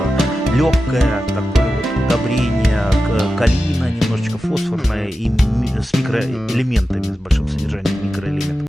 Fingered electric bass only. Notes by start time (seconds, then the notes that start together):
0.04 C2
0.46 C2
0.87 C3
1.28 G2
1.56 C2
1.96 C2
2.38 C2
2.79 A#1
3.20 G2
3.47 F2
4.02 A2
4.44 F3
4.85 A2
5.25 C2
5.39 C2
5.94 C3
6.35 A2
6.90 G2
7.31 D2
7.85 G2
8.26 D3